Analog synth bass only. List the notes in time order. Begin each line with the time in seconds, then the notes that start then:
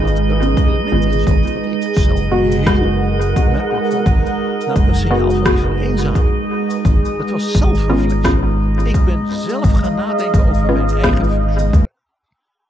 Already playing: G#1
0.92 G#1
1.27 G#1
1.97 F#1
4.06 G#1
4.76 F#1
6.85 G#1
7.55 G#1
9.64 G#1
10.34 G#1
11.73 D#2